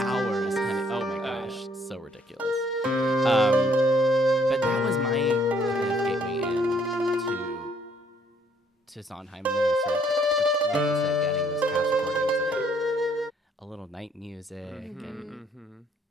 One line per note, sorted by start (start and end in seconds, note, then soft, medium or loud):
0.00 0.11 A#2 medium
0.00 1.92 G3 medium
0.00 1.47 D4 soft
0.00 1.89 G4 medium
0.00 1.93 G4 medium
0.12 1.93 G4 soft
0.56 2.40 A#4 soft
1.01 2.85 D5 soft
2.39 2.87 A#4 medium
2.39 2.82 A#4 medium
2.43 2.86 A#4 medium
2.84 4.63 C3 medium
2.84 3.48 C5 medium
2.84 3.75 C5 loud
2.84 3.74 C5 medium
3.53 3.73 D5 medium
3.73 4.59 C5 medium
3.73 4.65 C5 medium
3.73 4.66 C5 medium
4.62 7.28 A#2 medium
4.62 5.26 A#4 medium
4.62 5.54 A#4 medium
4.62 5.53 A#4 medium
5.30 5.51 A#4 medium
5.51 5.59 G4 medium
5.51 5.64 G4 medium
5.51 6.35 G4 medium
5.61 5.67 G4 soft
5.61 5.73 A#4 medium
5.68 5.74 G4 soft
5.68 5.80 G4 medium
5.75 5.81 G4 soft
5.75 5.87 A#4 medium
5.82 5.89 G4 medium
5.82 5.95 G4 medium
5.90 5.97 G4 soft
5.90 6.04 A#4 medium
5.99 6.04 G4 medium
6.03 6.12 G4 medium
6.03 6.11 G4 soft
6.10 6.20 A#4 medium
6.19 6.46 G4 medium
6.19 6.40 G4 medium
6.35 6.42 G4 soft
6.40 7.72 F4 medium
6.40 6.49 F4 medium
6.40 7.74 F4 medium
6.51 6.55 F4 soft
6.56 6.63 F4 soft
6.64 6.70 F4 soft
6.72 6.78 F4 soft
6.79 6.84 F4 soft
6.85 6.92 F4 soft
6.93 6.99 F4 soft
7.00 7.07 F4 soft
7.08 7.12 F4 soft
7.13 7.21 F4 medium
7.27 7.69 A#4 medium
9.45 9.86 C5 medium
9.45 9.85 C5 medium
9.45 9.96 C5 medium
9.83 9.90 F5 medium
9.88 10.75 D5 medium
9.88 9.94 D5 medium
9.95 10.68 D5 loud
9.95 10.02 D5 medium
10.03 10.09 D5 medium
10.11 10.16 D5 medium
10.17 10.22 D5 medium
10.23 10.30 D5 soft
10.31 10.37 D5 medium
10.38 10.44 D5 medium
10.46 10.53 D5 medium
10.54 10.60 D5 medium
10.61 10.68 D5 medium
10.69 10.80 F5 medium
10.73 13.30 D3 medium
10.73 11.58 D5 medium
10.73 11.56 D5 medium
10.78 11.64 D5 medium
11.56 11.66 D5 medium
11.62 11.67 C5 medium
11.62 12.54 C5 medium
11.62 12.52 C5 medium
11.68 11.74 C5 medium
11.75 11.83 C5 medium
11.84 11.91 C5 medium
11.92 11.98 C5 medium
11.99 12.06 C5 medium
12.07 12.13 C5 medium
12.15 12.21 C5 medium
12.29 12.49 C5 medium
12.51 12.58 A#4 medium
12.51 13.30 A#4 medium
12.56 12.66 G4 medium
12.65 13.15 A#4 medium
13.15 13.30 A#4 medium